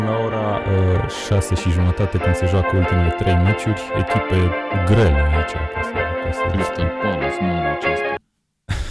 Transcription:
Already playing: double bass section G1, tuba G1, cello section G2, trombone section D3 A#3, french horn section A#3, string section D4 G4 A#4 D5, violin section A#4, cymbal swell
0.10 viola section A#4 D5, violin section G5 A#5
0.31 tuba G1, double bass section G1, cello section G2, viola section A#4 D5, violin section G5 A#5
0.52 viola section A#4 D5, violin section G5 A#5, taiko low-mid
0.73 viola section A#4 D5, violin section G5 A#5
0.94 double bass section G1, tuba G1, cello section G2, viola section A#4 D5, violin section G5 A#5, taiko
1.15 viola section A#4 D5, violin section G5 A#5
1.35 viola section A#4 D5, violin section G5 A#5
1.56 double bass section G1, tuba G1, cello section G2, viola section A#4 D5, violin section G5 A#5, taiko high
1.78 viola section A#4 D5, violin section G5 A#5, taiko low-mid
1.99 viola section A#4 D5, violin section G5 A#5, taiko low
2.19 double bass section F1, tuba F1, cello section F2, french horn section C4, string section C4 F4 A4 F5, viola section A4 C5, violin section C5 F5, taiko, impact
2.41 tuba F1, double bass section F1, cello section F2, viola section A4 C5, violin section E5
2.62 tuba F1, double bass section F1, cello section F2, trombone section F3 A3, viola section A4 C5, trumpet section C5, violin section F5
2.82 tuba F1, double bass section F1, cello section F2, french horn section F4, viola section A4 C5, violin section F5
3.03 tuba F1, double bass section F1, cello section F2, viola section A4 C5, violin section E5, taiko low-mid
3.25 tuba F1, double bass section F1, cello section F2, trombone section F3 A3, viola section A4 C5, trumpet section C5, violin section F5
3.45 double bass section F1, tuba F1, cello section F2, french horn section C4, viola section A4 C5, violin section C5 F5, taiko
3.66 tuba F1, double bass section F1, cello section F2, viola section A4 C5, violin section E5
3.87 trombone section F3 A3, trumpet section C5
4.08 tuba F1, double bass section F1, cello section F2, french horn section D4, viola section A4 C5, violin section D5 F5, taiko
4.28 double bass section F1, tuba F1, cello section F2, viola section A4 C5, violin section E5, taiko low-mid
4.49 tuba F1, double bass section F1, cello section F2, trombone section F3 A3, viola section A4 C5, trumpet section C5, violin section F5
4.70 double bass section F1, tuba F1, cello section F2, french horn section C4, viola section A4 C5, violin section C5 F5, taiko
4.91 tuba F1, double bass section F1, cello section F2, viola section A4 C5, violin section E5
5.12 tuba F1, double bass section F1, cello section F2, trombone section F3 A3, viola section A4 C5, trumpet section C5, violin section F5
5.32 tuba F1, double bass section F1, cello section F2, french horn section A3, violin section A4 F5, viola section A4 C5
5.54 tuba F1, double bass section F1, cello section F2, viola section A4 C5, violin section E5, taiko low-mid
5.74 tuba F1, double bass section F1, cello section F2, trombone section F3 A3, french horn section A#3, viola section A4 C5, violin section A#4 F5, trumpet section C5
5.95 tuba F1, double bass section F1, cello section F2, french horn section C4, viola section A4 C5, violin section C5 F5, taiko
6.16 tuba F1, double bass section F1, cello section F2, viola section A4 C5, violin section E5
6.36 trombone section F3 A3, trumpet section C5
6.57 tuba F1, double bass section F1, cello section F2, french horn section C4, viola section A4 C5, violin section C5 F5, taiko
6.78 tuba F1, double bass section F1, cello section F2, viola section A4 C5, violin section E5, taiko low-mid
6.99 tuba F1, double bass section F1, cello section F2, trombone section F3 A3, viola section A4 C5, trumpet section C5, violin section F5
7.20 tuba C#2, double bass section C#2, cello section C#3, string section C#4 F4 G#4 F5, french horn section F4, viola section G#4 C#5, violin section F5, taiko
7.41 tuba C#2, double bass section C#2, cello section C#3, viola section G#4 C#5, violin section D#5
7.61 tuba C#2, double bass section C#2, cello section C#3, trombone section F3 G#3, viola section G#4 C#5, trumpet section C#5, violin section F5
7.82 tuba C#2, double bass section C#2, cello section C#3, french horn section G#4, viola section G#4 C#5, violin section F5 G#5
8.03 double bass section C#2, tuba C#2, cello section C#3, viola section G#4 C#5, violin section D#5, taiko low-mid

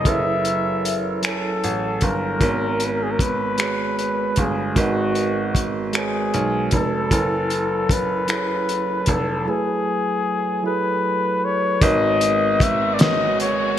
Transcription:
Already playing: tine electric piano F#3 E4 G#4 A4 C#5, flugelhorn D#5
0.04 grand piano F#1, tine electric piano F#3 E4 G#4 A4, kick, closed hi-hat
0.08 tine electric piano B4, flugelhorn E5
0.45 closed hi-hat
0.85 closed hi-hat
1.22 tine electric piano F#3 E4 A4 G#5, flugelhorn A4, finger snap, closed hi-hat
1.26 tine electric piano C#5
1.64 grand piano A1, closed hi-hat
2.01 grand piano G1, flugelhorn A#4, kick, closed hi-hat
2.39 grand piano G#1, tine electric piano G#3 B3 F#4 A#4, kick, closed hi-hat
2.44 tine electric piano C#5
2.80 closed hi-hat
2.85 flugelhorn B4
2.93 flugelhorn A#4
3.03 flugelhorn G#4
3.11 flugelhorn A#4
3.19 flugelhorn B4, kick, closed hi-hat
3.58 tine electric piano G#3 F#4 G#4 B4, finger snap, closed hi-hat
3.62 tine electric piano C#5
3.99 closed hi-hat
4.36 grand piano G1, flugelhorn G#4, kick, closed hi-hat
4.75 grand piano G#1, tine electric piano G#3 F#4 A#4 B4, kick, closed hi-hat
4.80 flugelhorn F#4, tine electric piano D#5
5.15 closed hi-hat
5.55 kick, closed hi-hat
5.93 tine electric piano G#3 F#4 A#4 B4, flugelhorn G#4, finger snap, closed hi-hat
5.97 tine electric piano C#5
6.34 grand piano B1, closed hi-hat
6.71 grand piano F1, kick, closed hi-hat
6.75 flugelhorn A4
7.10 grand piano F#1, tine electric piano F#3 E4 A4 G#5, kick, closed hi-hat
7.15 tine electric piano B4
7.50 closed hi-hat
7.89 flugelhorn B4, kick, closed hi-hat
8.27 tine electric piano F#3 E4 G#4 A4, finger snap, closed hi-hat
8.32 tine electric piano C#5
8.69 closed hi-hat
9.06 grand piano F1, flugelhorn A4, kick, closed hi-hat
9.46 tine electric piano F#3 A3 E4 G#4
9.50 flugelhorn G#4, tine electric piano B4
10.63 tine electric piano F#3 E4 G#4 A4, flugelhorn B4
10.67 tine electric piano B4
11.45 flugelhorn C#5
11.80 grand piano G#1, tine electric piano G#3 F#4 A#4 B4, string section G#3 B3 F#4, flugelhorn D#5, kick, closed hi-hat
11.85 tine electric piano C#5
12.21 closed hi-hat
12.60 flugelhorn E5, kick, closed hi-hat
12.94 flugelhorn D5
12.99 tine electric piano G#3 F#4 A#4 B4, flugelhorn D#5, snare, closed hi-hat
13.03 tine electric piano C#5
13.40 flugelhorn C#5, closed hi-hat

